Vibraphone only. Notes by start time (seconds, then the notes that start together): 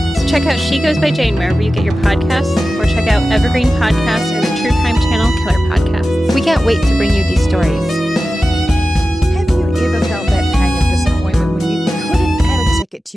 Already playing: E4
0.18 C#4
0.44 B3
0.71 D#4
0.98 E4
1.51 D#4
1.77 E4
2.04 D#4
2.31 E4
2.85 D#4
3.12 C#4
3.38 B3
3.64 D#4
4.17 E4
4.44 D#4
4.70 D#4
5.23 E4
5.50 F#4
5.76 D#4
6.03 E4
6.57 D#4
6.83 C#4
7.10 B3
7.36 D#4
7.89 E4
8.17 D#4
8.43 D#4
8.96 E4
9.22 F#4
9.49 D#4
9.74 E4
10.28 D#4
10.54 C#4
10.80 B3
11.07 D#4
11.60 E4
11.86 D#4
12.13 D#4
12.66 E4